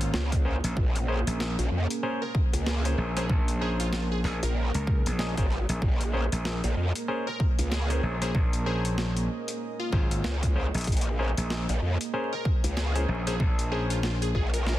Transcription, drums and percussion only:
0.01 closed hi-hat
0.14 snare
0.32 kick, closed hi-hat
0.64 closed hi-hat
0.77 kick
0.96 closed hi-hat
1.27 closed hi-hat
1.40 snare
1.59 closed hi-hat
1.90 closed hi-hat
2.35 kick
2.54 closed hi-hat
2.67 snare
2.85 closed hi-hat
3.17 snare, closed hi-hat
3.29 kick
3.48 closed hi-hat
3.80 closed hi-hat
3.93 snare
4.24 snare
4.43 closed hi-hat
4.74 closed hi-hat
4.87 kick
5.06 closed hi-hat
5.19 snare
5.37 kick, closed hi-hat
5.50 snare
5.69 closed hi-hat
5.82 kick
6.01 closed hi-hat
6.32 closed hi-hat
6.45 snare
6.64 closed hi-hat
6.95 closed hi-hat
7.40 kick
7.59 closed hi-hat
7.72 snare
7.90 closed hi-hat
8.22 snare, closed hi-hat
8.35 kick
8.53 closed hi-hat
8.85 closed hi-hat
8.98 snare
9.17 closed hi-hat
9.48 closed hi-hat
9.93 kick
10.11 closed hi-hat
10.24 snare
10.43 kick, closed hi-hat
10.74 closed hi-hat
10.78 closed hi-hat
10.81 closed hi-hat
10.84 kick, closed hi-hat
10.87 closed hi-hat
10.92 closed hi-hat
10.97 closed hi-hat
11.01 closed hi-hat
11.38 closed hi-hat
11.50 snare
11.69 closed hi-hat
12.01 closed hi-hat
12.45 kick
12.64 closed hi-hat
12.77 snare
12.96 closed hi-hat
13.27 snare, closed hi-hat
13.40 kick
13.59 closed hi-hat
13.90 closed hi-hat
14.03 snare
14.22 closed hi-hat
14.35 kick
14.54 closed hi-hat
14.67 snare

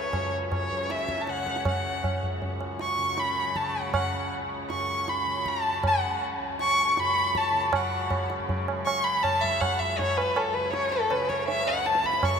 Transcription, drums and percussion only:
0.13 tabla na, tabla ge
0.52 tabla na, tabla ge
0.71 tabla ge
0.90 tabla te
0.99 tabla te
1.09 tabla ke
1.18 tabla te
1.27 tabla te
1.37 tabla te
1.47 tabla ke
1.56 tabla te
1.65 tabla na, tabla ge
2.04 tabla na, tabla ge
2.23 tabla ge
2.42 tabla tin, tabla ge
2.61 tabla na
2.79 tabla te
3.18 tabla te
3.56 tabla ke
3.94 tabla na, tabla ge
4.70 tabla te
5.08 tabla te
5.46 tabla ke
5.83 tabla na, tabla ge
6.59 tabla te
6.97 tabla te
7.35 tabla ke
7.73 tabla na, tabla ge
8.10 tabla na, tabla ge
8.30 tabla te
8.40 tabla ge
8.49 tabla tin, tabla ge
8.68 tabla na
8.87 tabla na
9.24 tabla na, tabla ge
9.43 tabla ge
9.61 tabla na, tabla ge
9.80 tabla ge
9.99 tabla tin, tabla ge
10.18 tabla na
10.36 tabla na
10.73 tabla te
10.92 tabla te
11.10 tabla na
11.30 tabla ke
11.48 tabla tin
11.67 tabla na
11.86 tabla te
11.95 tabla te
12.04 tabla ke
12.13 tabla te
12.23 tabla na, tabla ge

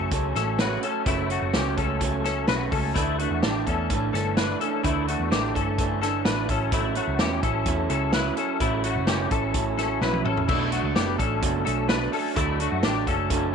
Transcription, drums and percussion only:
0.11 kick, closed hi-hat
0.35 snare, closed hi-hat
0.59 snare, closed hi-hat
0.83 closed hi-hat
1.06 kick, closed hi-hat
1.30 closed hi-hat
1.53 snare, closed hi-hat
1.77 kick, closed hi-hat
2.01 kick, closed hi-hat
2.24 snare, closed hi-hat
2.48 snare, closed hi-hat
2.72 kick, open hi-hat
2.96 kick, closed hi-hat
3.19 closed hi-hat
3.43 snare, closed hi-hat
3.67 kick, closed hi-hat
3.90 kick, closed hi-hat
4.14 snare, closed hi-hat
4.37 snare, closed hi-hat
4.61 closed hi-hat
4.84 kick, closed hi-hat
5.08 closed hi-hat
5.32 snare, closed hi-hat
5.55 kick, closed hi-hat
5.78 kick, closed hi-hat
6.02 snare, closed hi-hat
6.25 snare, closed hi-hat
6.49 kick, closed hi-hat
6.72 kick, closed hi-hat
6.95 closed hi-hat
7.19 snare, closed hi-hat
7.43 kick, closed hi-hat
7.66 kick, closed hi-hat
7.90 closed hi-hat
8.13 snare, closed hi-hat
8.37 closed hi-hat
8.60 kick, closed hi-hat
8.84 closed hi-hat
9.07 snare, closed hi-hat
9.31 kick, closed hi-hat
9.54 kick, closed hi-hat
9.78 snare, closed hi-hat
10.01 snare
10.13 high tom
10.25 mid tom
10.37 floor tom
10.49 kick, crash
10.72 closed hi-hat
10.96 snare, closed hi-hat
11.19 kick, closed hi-hat
11.42 kick, closed hi-hat
11.66 closed hi-hat
11.89 snare, closed hi-hat
12.13 open hi-hat
12.36 kick, closed hi-hat
12.60 closed hi-hat
12.83 snare, closed hi-hat
13.07 kick, closed hi-hat
13.30 kick, closed hi-hat

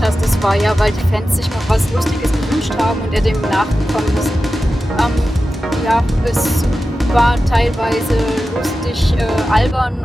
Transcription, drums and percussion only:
0.05 snare, ride
0.23 snare, ride
0.33 snare
0.42 snare, ride
0.51 snare
0.60 snare, ride
0.69 snare
0.78 snare, ride
0.87 snare, ride
1.42 snare
1.51 snare
1.61 snare
1.70 kick, crash, ride
1.79 snare
1.88 ride
2.06 snare, ride
2.15 snare
2.25 snare, ride
2.34 snare, ride
2.43 snare, ride
2.52 snare, ride
2.61 ride
2.79 snare, ride
2.89 snare
3.16 ride
3.25 kick
3.35 ride
3.44 snare
3.53 snare, ride
3.62 snare
3.71 ride
3.80 snare
3.89 snare, ride
3.99 snare, ride
4.08 snare, ride
4.17 snare, ride
4.26 snare, ride
4.35 kick
4.44 snare, ride
4.53 snare, ride
4.62 kick, ride
4.72 snare
4.81 ride
4.99 snare, ride
5.08 snare
5.17 kick, open hi-hat
5.27 snare
5.36 kick, ride
5.54 ride
5.72 snare, ride
5.81 snare
5.91 ride
6.00 kick
6.09 ride
6.18 kick
6.27 ride
6.36 snare
6.45 snare, ride
6.55 snare
6.64 ride
6.73 snare
6.82 ride
7.00 snare, ride
7.09 snare
7.19 snare, ride
7.28 kick
7.37 ride
7.46 kick
7.55 kick, ride
7.64 snare
7.74 ride
7.92 snare, ride
8.01 snare
8.10 snare, ride
8.19 snare, ride
8.28 snare, ride
8.37 snare, ride
8.47 ride
8.65 snare, ride
8.74 snare
9.02 ride
9.11 kick
9.20 ride
9.29 snare
9.38 snare, ride
9.47 snare
9.57 ride
9.66 snare

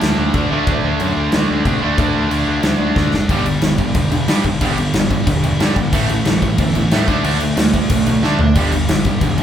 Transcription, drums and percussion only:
0.01 snare, crash
0.34 kick, crash
0.67 kick, crash
1.00 crash
1.32 snare, crash
1.65 kick, crash
1.98 kick, crash
2.31 crash
2.63 snare, crash
2.96 kick, snare
3.14 snare
3.29 kick, crash
3.46 crash
3.62 snare, crash
3.78 kick, crash
3.94 kick, crash
4.12 crash
4.28 snare, crash
4.44 kick, crash
4.61 kick, crash
4.78 crash
4.94 snare, crash
5.10 kick, crash
5.27 kick, crash
5.44 crash
5.60 snare, crash
5.76 kick, crash
5.93 kick, crash
6.09 crash
6.25 snare, crash
6.42 kick, crash
6.58 kick, crash
6.75 crash
6.91 snare, crash
7.08 kick, crash
7.24 crash
7.40 crash
7.57 snare, crash
7.74 kick, crash
7.89 kick, crash
8.06 crash
8.24 snare
8.39 floor tom
8.55 kick, crash
8.72 crash
8.89 snare, crash
9.05 kick, crash
9.21 kick, crash
9.38 crash

